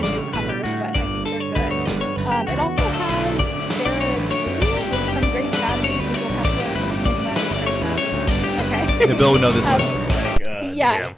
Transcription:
Already playing: clean electric guitar D3 G3 E4
0.03 picked electric bass A1, clean electric guitar C#3 D5, snare, closed hi-hat
0.18 clean electric guitar C#5
0.33 picked electric bass A1, clean electric guitar B2 B4, closed hi-hat
0.49 clean electric guitar G4
0.64 picked electric bass A2, clean electric guitar A2 F#4, closed hi-hat
0.94 picked electric bass G1, clean electric guitar G2 D5, kick, closed hi-hat
1.26 clean electric guitar D3 A4, closed hi-hat
1.40 clean electric guitar C#5
1.55 picked electric bass D2, clean electric guitar B3 B4, kick, closed hi-hat
1.71 clean electric guitar C#5
1.86 picked electric bass G1, clean electric guitar G2 D5, snare, closed hi-hat
2.01 clean electric guitar C#5
2.16 picked electric bass G1, clean electric guitar F#2 B4, closed hi-hat
2.31 clean electric guitar G4
2.47 picked electric bass C#2, clean electric guitar E2 F#4, closed hi-hat
2.78 picked electric bass D2, overdriven electric guitar D3 F#3 A3, clean electric guitar D5, kick, crash
2.82 overdriven electric guitar D4
2.93 clean electric guitar A4
3.09 picked electric bass B1, clean electric guitar B4, ride
3.24 clean electric guitar A4
3.39 clean electric guitar D5, kick, ride
3.70 overdriven electric guitar D3 F#3 A3 D4, clean electric guitar B4, snare, ride
3.85 picked electric bass B1, clean electric guitar D5
4.01 clean electric guitar C#5, ride
4.16 picked electric bass A1, clean electric guitar B4
4.31 clean electric guitar C#5, ride
4.47 picked electric bass F#2
4.61 picked electric bass G1, overdriven electric guitar G2 D3 G3 B3 D4, clean electric guitar D5, kick, ride
4.77 clean electric guitar G4
4.92 picked electric bass F#1, clean electric guitar B4, ride
5.08 clean electric guitar G4
5.23 clean electric guitar D5, kick, ride
5.52 overdriven electric guitar D3 G3 B3 D4, clean electric guitar B4, snare, ride
5.56 overdriven electric guitar G2
5.68 picked electric bass F#1, clean electric guitar D5
5.83 clean electric guitar C#5, ride
5.99 picked electric bass D2, clean electric guitar B4
6.14 clean electric guitar C#5, ride
6.30 picked electric bass B1
6.43 picked electric bass A1, overdriven electric guitar A2 E3 G3 C#4 E4, clean electric guitar D5, kick, ride
6.60 clean electric guitar G4
6.75 picked electric bass G1, clean electric guitar B4, ride
6.90 clean electric guitar G4
7.05 clean electric guitar D5, kick, ride
7.36 overdriven electric guitar A2 E3 G3 C#4 E4, clean electric guitar B4, snare, ride
7.51 picked electric bass G1, clean electric guitar D5
7.67 clean electric guitar C#5, ride
7.82 picked electric bass E2, clean electric guitar B4
7.97 clean electric guitar C#5, ride
8.13 picked electric bass D2
8.27 picked electric bass G1, overdriven electric guitar G2 D3 G3 B3 D4, clean electric guitar D5, kick, ride
8.44 clean electric guitar G4
8.58 picked electric bass F#1, clean electric guitar B4, ride
8.74 clean electric guitar G4
8.88 clean electric guitar D5, kick, ride
9.18 overdriven electric guitar G2 D3 G3 B3 D4, clean electric guitar B4, high tom
9.34 picked electric bass F#1, clean electric guitar D5
9.49 clean electric guitar C#5, snare
9.64 picked electric bass D2, clean electric guitar B4, snare
9.79 clean electric guitar C#5, snare
9.95 picked electric bass B1
10.09 picked electric bass A1, overdriven electric guitar A2 E3 G3 C#4 E4, clean electric guitar D5, kick, crash, ride
10.25 clean electric guitar G4

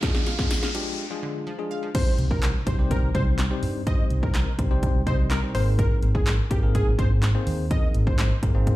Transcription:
Already playing: riser
0.02 synth pluck F3, tine electric piano G#3 D4 F4 G#4, kick, snare, closed hi-hat
0.15 synth pluck D3, snare
0.26 synth pluck F5, snare, closed hi-hat, tambourine
0.38 synth pluck F3, tine electric piano G#3 D4 F4 G#4, kick, snare
0.51 snare, closed hi-hat, tambourine
0.63 synth pluck F5, snare
0.74 synth pluck F3, tine electric piano G#3 D4 F4 G4, closed hi-hat, tambourine
1.10 synth pluck F3, tine electric piano G#3 D4 F4 G#4
1.23 synth pluck D3
1.47 synth pluck F3
1.58 tine electric piano G#3 D4 F4 G#4
1.71 synth pluck F5
1.83 synth pluck F3
1.95 tine electric piano G3 C4 D#4 G4 C5, digital synth lead C5, kick, closed hi-hat, crash, impact
2.18 fingered electric bass C2, closed hi-hat
2.31 digital synth lead A#4, kick
2.43 snare, clap, closed hi-hat
2.67 fingered electric bass C2, tine electric piano G3 C4 D#4 G4 C5, digital synth lead C5, kick, closed hi-hat
2.79 tine electric piano G3 C4 D#4 G4 C5
2.91 digital synth lead A#4, kick, closed hi-hat
3.03 fingered electric bass C2
3.15 fingered electric bass C2, tine electric piano G3 C4 D#4 G4 C5, digital synth lead C5, kick, closed hi-hat
3.39 snare, clap, closed hi-hat
3.51 tine electric piano G3 C4 D#4 G4 C5
3.63 fingered electric bass G2, open hi-hat
3.87 tine electric piano G3 C4 D#4 G4 C5, digital synth lead D#5, kick, closed hi-hat
4.10 fingered electric bass C2, closed hi-hat
4.23 digital synth lead A#4, kick
4.35 snare, clap, closed hi-hat
4.58 fingered electric bass C2, tine electric piano G3 C4 D#4 G4 C5, kick, closed hi-hat
4.71 tine electric piano G3 C4 D#4 G4 C5
4.83 kick, closed hi-hat
4.95 fingered electric bass C2
5.07 fingered electric bass C2, tine electric piano G3 C4 D#4 G4 D#5, digital synth lead C5, kick, closed hi-hat
5.31 digital synth lead A#4, snare, clap, closed hi-hat
5.42 tine electric piano G3 C4 D#4 G4 C5
5.54 fingered electric bass G#1, tine electric piano A#3 C4 D#4 G#4 A#4, digital synth lead C5, open hi-hat
5.79 digital synth lead A#4, kick, closed hi-hat
6.03 fingered electric bass G#1, closed hi-hat
6.15 digital synth lead G#4, kick
6.27 snare, clap, closed hi-hat
6.51 fingered electric bass G#1, tine electric piano A#3 C4 D#4 G#4 A#4, digital synth lead G4, kick, closed hi-hat
6.62 tine electric piano A#3 C4 D#4 G#4 A#4
6.75 digital synth lead G#4, kick, closed hi-hat
6.87 fingered electric bass G#1
6.99 fingered electric bass G#1, tine electric piano A#3 C4 D#4 G#4 C5, digital synth lead C5, kick, closed hi-hat
7.23 snare, clap, closed hi-hat
7.35 tine electric piano A#3 C4 D#4 G#4 C5
7.47 fingered electric bass D#2, open hi-hat
7.71 tine electric piano A#3 C4 D#4 G#4 A#4, digital synth lead D#5, kick, closed hi-hat
7.94 fingered electric bass G#1, closed hi-hat
8.07 digital synth lead C5, kick
8.19 snare, clap, closed hi-hat
8.42 fingered electric bass G#1, tine electric piano A#3 C4 D#4 G#4 A#4, kick, closed hi-hat
8.55 tine electric piano A#3 C4 D#4 G#4 C5
8.67 kick, closed hi-hat

